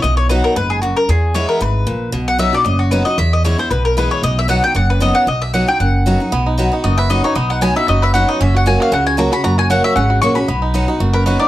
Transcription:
0.02 B1 B2 D#5
0.17 C#5
0.29 F#3 B3 D#4 F#4 B4
0.44 A#4
0.56 F#1 G#2 B4
0.70 G#4
0.82 F#2 F#4
0.97 A#4
1.09 E2 G#4
1.34 E3 G#3 B3 E4 C#5
1.49 A#4
1.61 G#1 G#2 B4
1.87 A#1 A#2
2.12 B1 B2
2.28 F#5
2.39 F#3 B3 D#4 F#4 E5
2.53 D#4 F#4 D5
2.65 F#1 F#2 D#5
2.79 F#4
2.91 F#3 B3 D#4 F#4 B4
3.05 D#4 F#4 D#5
3.18 E2 E5
3.33 D#5
3.44 E3 G#3 B3 E4 C#5
3.58 B3 E4 C5
3.70 B1 B2 B4
3.85 A#4
3.97 E3 G#3 B3 E4 B4
4.11 C#5
4.23 B1 B2 D#5
4.39 E5
4.48 F#3 B3 D#4 F#4 F#5
4.63 D#4 F#4 G5
4.75 F#1 F#2 F#5
4.90 B4
5.00 F#3 B3 D#4 F#4 D#5
5.15 F#5
5.27 B1 B2 D#5
5.42 E5
5.54 F#3 B3 D#4 F#4 F#5
5.68 D#4 F#4 G5
5.80 F#1 F#2 F#5
6.06 F#3 B3 D#4 F#4
6.20 D#4 F#4
6.32 B1 B2 B3
6.46 D#4
6.58 F#3 B3 D#4 F#4
6.72 D#4 F#4
6.84 F#1 F#2 F#4 D#5
6.98 B4 E5
7.09 F#3 B3 D#4 F#4 D#5
7.24 D#4 F#4 C#5
7.35 B1 B2 B3 D#5
7.50 D#4 F#5
7.61 F#3 B3 D#4 F#4 G#5
7.76 D#4 F#4 E5
7.88 F#1 F#2 F#4 D#5
8.02 B4 E5
8.14 F#3 B3 D#4 F#4 F#5
8.28 D#4 D#5
8.40 F#1 F#2 C#4 E5
8.55 F#4 F#5
8.66 F#3 A#3 C#4 F#4 G#5
8.80 F#4 F5
8.92 C#2 C#3 C#4 F#5
9.06 F#4 G#5
9.17 F#3 A#3 C#4 F#4 A#5
9.32 C#4 F#4 B5
9.44 F#1 F#2 F#4 A#5
9.58 F#4 G#5
9.70 F#3 A#3 C#4 F#4 F#5
9.84 F#4 E5
9.96 G#1 C#3 C#4 F#5
10.10 F#4
10.22 A#1 F#3 A#3 C#4 F#4 C#6
10.35 C#4 F#4 B5
10.48 B1 B2 B3
10.62 D#4
10.74 F#3 B3 D#4 F#4
10.88 D#4 F#4
11.00 F#1 F#2 F#4
11.13 A#4 B4
11.26 F#3 B3 D#4 F#4 B4
11.40 D#4 D5

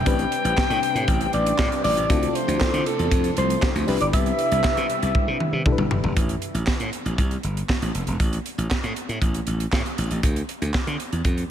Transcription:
Already playing: C3 G3 C4 D4 G5
0.06 A1 C4 D4 G4 B4, kick, closed hi-hat
0.19 closed hi-hat
0.32 closed hi-hat
0.45 A1, closed hi-hat
0.58 kick, snare, clap
0.70 A2, closed hi-hat
0.83 closed hi-hat
0.95 A2, closed hi-hat
1.08 A1, kick, closed hi-hat
1.21 closed hi-hat
1.33 A1 D5, closed hi-hat
1.47 closed hi-hat
1.59 A2, kick, snare, clap
1.72 closed hi-hat
1.84 A1 D5, open hi-hat
1.97 A1, closed hi-hat
2.09 D2 F3 A3 C4 E4 F4 A4, kick, closed hi-hat
2.23 closed hi-hat
2.35 C5, closed hi-hat
2.48 D2, closed hi-hat
2.61 kick, snare, clap
2.73 D3, closed hi-hat
2.86 A4, closed hi-hat
2.99 E2, closed hi-hat
3.11 F2, kick, closed hi-hat
3.24 closed hi-hat
3.37 C2 C5, closed hi-hat
3.50 closed hi-hat
3.62 kick, snare, clap
3.75 D2, closed hi-hat
3.87 C2 C3 G3 B3 D4 E4 G4 B4, open hi-hat
4.00 G1 D5, closed hi-hat
4.13 C2 E5, kick, closed hi-hat
4.26 closed hi-hat
4.39 closed hi-hat
4.52 C2, closed hi-hat
4.64 kick, snare, clap
4.77 C3, closed hi-hat
4.90 closed hi-hat
5.02 C2, closed hi-hat
5.15 kick, high tom
5.28 C3
5.40 mid tom
5.53 C3
5.66 D4 E4 G4 A4, kick, mid tom
5.72 B4
5.78 G1, mid tom
5.91 F1, floor tom
6.03 E1, floor tom
6.17 A1, kick, closed hi-hat
6.29 closed hi-hat
6.42 closed hi-hat
6.54 A1, closed hi-hat
6.67 kick, snare, clap
6.80 A2, closed hi-hat
6.93 closed hi-hat
7.05 A1, closed hi-hat
7.18 C2, kick, closed hi-hat
7.31 closed hi-hat
7.43 G1, closed hi-hat
7.57 closed hi-hat
7.69 kick, snare, clap
7.82 A1, closed hi-hat
7.95 F1, closed hi-hat
8.07 E1, closed hi-hat
8.20 A1, kick, closed hi-hat
8.33 closed hi-hat
8.46 closed hi-hat
8.58 A1, closed hi-hat
8.71 kick, snare, clap
8.83 A2, closed hi-hat
8.96 closed hi-hat
9.09 A2, closed hi-hat
9.22 A1, kick, closed hi-hat
9.34 closed hi-hat
9.47 A1, closed hi-hat
9.60 closed hi-hat
9.72 A2, kick, snare, clap
9.86 closed hi-hat
9.98 A1, closed hi-hat
10.11 A1, closed hi-hat
10.23 D2, kick, closed hi-hat
10.36 closed hi-hat
10.49 closed hi-hat
10.62 D2, closed hi-hat
10.74 kick, snare, clap
10.87 D3, closed hi-hat
11.00 closed hi-hat
11.12 E2, closed hi-hat
11.25 F2, kick, closed hi-hat
11.38 closed hi-hat

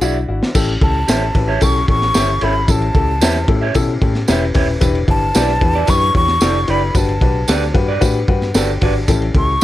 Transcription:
0.01 B1 D4 E4 F#4 G#4 D5 E5, tambourine
0.28 G#1 D4 E4 F#4
0.43 snare
0.54 A1 C#4 E4 G4 A4, kick, crash, tambourine
0.69 ride
0.81 C#2 C#4 E4 G4 A4 A5, kick, ride
1.08 A1 C#4 E4 G4 A4 C#5 E5, snare, ride, tambourine
1.35 A1 C#4 E4 G4 B4, kick, ride
1.48 G4 C#5 E5
1.61 B1 C#4 E4 G4 A4 C#6, kick, ride, tambourine
1.88 A1 C#4 E4 G4 A4 C#6, kick, ride
2.02 snare, ride
2.14 G1 C#4 E4 G4 A4 C#5 E5, snare, ride, tambourine
2.41 G#1 C#4 E4 G4 A4 C#5 E5 B5, ride
2.68 A1 C#4 E4 G4 A4 A5, kick, ride, tambourine
2.82 ride
2.95 C#2 C#4 E4 G4 A4, kick, ride
3.21 E2 C#4 E4 G4 B4 C#5 E5, snare, ride, tambourine
3.36 snare
3.48 A2 C#4 E4 G4 A4, kick, ride
3.61 G4 C#5 E5
3.74 B2 C#4 E4 G4 A4, kick, ride, tambourine
4.01 A2 C#4 E4 G4 A4, kick, ride
4.15 snare, ride
4.28 E1 C#4 E4 G4 B4 C#5 E5, snare, ride, tambourine
4.54 D#1 C#4 E4 G4 B4 C#5 E5, kick, open hi-hat, ride
4.81 E1 D4 E4 G4 B4, kick, hi-hat pedal, ride, tambourine
4.95 ride
5.07 G1 D4 E4 G4 B4 A5, kick, ride
5.35 B1 D4 E4 G4 B4 D5, snare, ride, tambourine
5.49 snare
5.61 E2 D4 E4 G4 B4, kick, ride
5.75 E4 G4 D5
5.87 F#2 D4 E4 G4 B4 C#6, kick, ride, tambourine
6.14 E2 D4 E4 G4 C#5 C#6, kick, ride
6.28 snare, ride
6.41 F1 D4 E4 G4 A4 D5, snare, ride, tambourine
6.68 F#1 D4 E4 G4 B4 D5 B5, ride
6.95 G1 D4 F#4 G4 B4 A5, kick, ride, tambourine
7.09 ride
7.21 B1 D4 F#4 G4 B4, kick, ride
7.48 D2 D4 F#4 G4 A4 B4 D5, snare, ride, tambourine
7.62 snare
7.74 G2 D4 F#4 G4 B4, kick, ride
7.88 F#4 B4 D5
8.01 A2 D4 F#4 G4 B4, kick, ride, tambourine
8.28 G2 D4 F#4 G4 B4 F#5, kick, ride
8.42 snare, ride
8.54 G1 D4 F#4 G4 A4 B4 D5 G5, snare, ride, tambourine
8.81 G#1 D4 F#4 G4 B4 D5 A5, kick, open hi-hat, ride
9.08 A1 C#4 E4 G4 A4, kick, hi-hat pedal, ride, tambourine
9.22 ride
9.35 C#2 C#4 E4 G4 A4 C#6, kick, ride

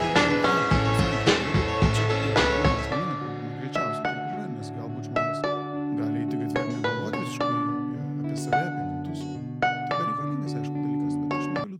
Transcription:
Already playing: B3 E4 G#4 B4 E5 G#5 E6
0.02 G#5
0.15 E1 E3 G#3 B3 D4 E4 G#4, snare, ride, tambourine
0.30 B4
0.43 C#4 G#4, ride
0.57 E5
0.70 A1 A2 E3 A3 C#4 E4 A4 C#5 E5 A5, kick, ride
0.85 C#5
0.97 A3 C#4 E4 A4, kick, ride
1.12 E5
1.25 E2 A2 E3 A3 C#4 E4 A4, snare, ride, tambourine
1.40 A5
1.54 E2 A3 C#4 E4 A4, kick, ride
1.68 C#5
1.80 A1 A3 C#4 E4 A4, kick, ride
1.96 E5, snare
2.09 A3 C#4 E4 A4, ride
2.23 A5
2.36 C#2 A2 E3 A3 C#4 E4 A4 B4, snare, ride, tambourine
2.50 C#5
2.64 A4 C#5, kick, ride
2.79 E5
2.92 D3 D5
3.21 F#4
3.50 D4
3.75 A3 F#4 E5
4.05 F#4 F#5
4.33 F#4
4.61 A2 D4
4.89 F#4
5.16 D3 E5
5.44 F#4 D5
5.73 D4
6.00 A3 F#4
6.28 F#4
6.56 E4 C#5
6.70 F#4
6.84 A2 D4 B4
7.11 B2 C#5
7.40 D4 D5
7.68 B3
7.96 D3 D4
8.24 E4
8.38 F#4
8.52 D4 F#5
8.80 F#2 B3
9.06 E4
9.21 F#4
9.35 B2
9.62 D4 F#5
9.91 B3 D5
10.18 D3 D4
10.46 F#4
10.75 D4
11.02 F#2 B3
11.31 F#4 C#5
11.56 B2 D5

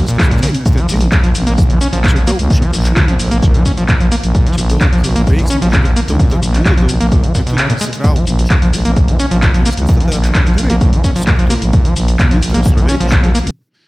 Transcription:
0.08 A#2, closed hi-hat, shaker
0.20 C#2 C#3, kick, clap, closed hi-hat, shaker
0.31 A#2, closed hi-hat, shaker
0.43 C#3, open hi-hat, shaker
0.54 closed hi-hat, shaker
0.66 A#2, kick, closed hi-hat, shaker
0.78 F3, closed hi-hat, shaker
0.89 A#1, open hi-hat, shaker
1.01 closed hi-hat, shaker
1.12 C#3, kick, clap, closed hi-hat, shaker
1.24 A#1 F3, closed hi-hat, shaker
1.35 A#1, open hi-hat, shaker
1.47 A#1 A#3, closed hi-hat, shaker
1.58 A#1, kick, closed hi-hat, shaker
1.70 A#1 F3, closed hi-hat, shaker
1.81 C#4, open hi-hat, shaker
1.93 A#1 F3, closed hi-hat, shaker
2.04 A#2, kick, clap, closed hi-hat, shaker
2.16 A#1 F3, closed hi-hat, shaker
2.27 A#3, open hi-hat, shaker
2.39 C#2, closed hi-hat, shaker
2.50 A#2, kick, closed hi-hat, shaker
2.62 F3, closed hi-hat, shaker
2.73 A#1, open hi-hat, shaker
2.85 clap, closed hi-hat, shaker
2.96 C#3, kick, clap, closed hi-hat, shaker
3.08 A#1 F3, closed hi-hat, shaker
3.19 A#1, open hi-hat, shaker
3.31 A#1 A#3, closed hi-hat, shaker
3.43 A#1, kick, closed hi-hat, shaker
3.54 A#1 F3, closed hi-hat, shaker
3.66 C#4, kick, open hi-hat, shaker
3.77 A#1 F3, closed hi-hat, shaker
3.89 A#2, kick, clap, closed hi-hat, shaker
4.00 A#1 F3, closed hi-hat, shaker
4.12 A#3, open hi-hat, shaker
4.23 A#1, closed hi-hat, shaker
4.35 A#2, kick, closed hi-hat, shaker
4.47 F3, closed hi-hat, shaker
4.58 A#1, open hi-hat, shaker
4.70 closed hi-hat, shaker
4.81 C#3, kick, clap, closed hi-hat, shaker
4.93 A#1 F3, closed hi-hat, shaker
5.04 A#1, open hi-hat, shaker
5.16 A#1 A#3, closed hi-hat, shaker
5.27 A#1, kick, closed hi-hat, shaker
5.39 A#1 F3, closed hi-hat, shaker
5.50 C#4, open hi-hat, shaker
5.62 A#1 F3, closed hi-hat, shaker
5.73 A#2, kick, clap, closed hi-hat, shaker
5.85 A#1 F3, closed hi-hat, shaker
5.96 A#3, open hi-hat, shaker
6.08 C#2, closed hi-hat, shaker
6.19 A#2, kick, closed hi-hat, shaker
6.31 F3, closed hi-hat, shaker
6.42 A#1, open hi-hat, shaker
6.54 clap, closed hi-hat, shaker
6.65 C#3, kick, clap, closed hi-hat, shaker
6.77 A#1 F3, closed hi-hat, shaker
6.89 A#1, open hi-hat, shaker
7.00 A#1 A#3, closed hi-hat, shaker
7.12 A#1, kick, closed hi-hat, shaker
7.23 F3, closed hi-hat, shaker
7.35 A#2, kick, open hi-hat, shaker
7.46 B2, closed hi-hat, shaker
7.58 C#3, clap, closed hi-hat, shaker
7.70 A#2, closed hi-hat, shaker
7.81 G#3, open hi-hat, shaker
7.93 closed hi-hat, shaker
8.04 A#2, kick, closed hi-hat, shaker
8.16 F3, closed hi-hat, shaker
8.27 A#1, open hi-hat, shaker
8.39 closed hi-hat, shaker
8.50 C#3, kick, clap, closed hi-hat, shaker
8.62 A#1 F3, closed hi-hat, shaker
8.73 A#1, open hi-hat, shaker
8.85 A#1 A#3, closed hi-hat, shaker
8.96 A#1, kick, closed hi-hat, shaker
9.08 A#1 F3, closed hi-hat, shaker
9.20 C#4, open hi-hat, shaker
9.31 A#1 F3, closed hi-hat, shaker
9.43 A#2, kick, clap, closed hi-hat, shaker
9.54 A#1 F3, closed hi-hat, shaker
9.66 A#3, open hi-hat, shaker
9.77 C#2, closed hi-hat, shaker
9.89 A#2, kick, closed hi-hat, shaker
10.00 F3, closed hi-hat, shaker
10.12 A#1, open hi-hat, shaker
10.24 clap, closed hi-hat, shaker
10.35 C#3, kick, clap, closed hi-hat, shaker
10.47 A#1 F3, closed hi-hat, shaker
10.58 A#1, open hi-hat, shaker
10.70 A#1 A#3, closed hi-hat, shaker
10.81 A#1, kick, closed hi-hat, shaker
10.93 A#1 F3, closed hi-hat, shaker
11.04 C#4, kick, open hi-hat, shaker
11.16 A#1 F3, closed hi-hat, shaker
11.27 A#2, kick, clap, closed hi-hat, shaker
11.39 A#1 F3, closed hi-hat, shaker
11.50 A#3, open hi-hat, shaker
11.62 A#1, closed hi-hat, shaker
11.73 A#2, kick, closed hi-hat, shaker
11.85 F3, closed hi-hat, shaker
11.96 A#1, open hi-hat, shaker
12.08 closed hi-hat, shaker
12.19 C#3, kick, clap, closed hi-hat, shaker
12.31 A#1 F3, closed hi-hat, shaker
12.43 A#1, open hi-hat, shaker
12.54 A#1 A#3, closed hi-hat, shaker
12.66 A#1, kick, closed hi-hat, shaker
12.77 A#1 F3, closed hi-hat, shaker
12.89 C#4, open hi-hat, shaker
13.00 A#1 F3, closed hi-hat, shaker
13.12 A#2, kick, clap, closed hi-hat, shaker
13.23 A#1 F3, closed hi-hat, shaker
13.35 A#3, open hi-hat, shaker
13.47 C#2, closed hi-hat, shaker

